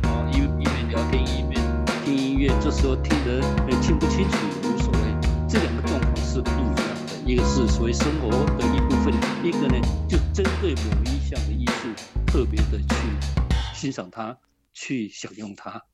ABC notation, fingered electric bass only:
X:1
M:4/4
L:1/16
Q:"Swing 16ths" 1/4=98
K:Ebm
V:1 name="Fingered electric bass" clef=bass
E,,6- E,, D,,3 D,,2 z3 A,,, | D,,6- D,, C,, =D,,2 D,,2 z3 B,,, | E,,6- E,, D,,3 D,,2 z3 A,,, | D,,6- D,, C,, =D,,2 D,,2 z3 B,,, |
E,,6- E,, D,,3 D,,2 z3 A,,, | ^C,,6- C,, =B,,, z8 |]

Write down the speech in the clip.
啊，一一面聊天一面听音乐，这时候听得清不清楚也无所谓。这两个状况是不一样的，一个是所谓生活的一部分，一个呢就针对某一项的艺术特别的去欣赏它，去享用它。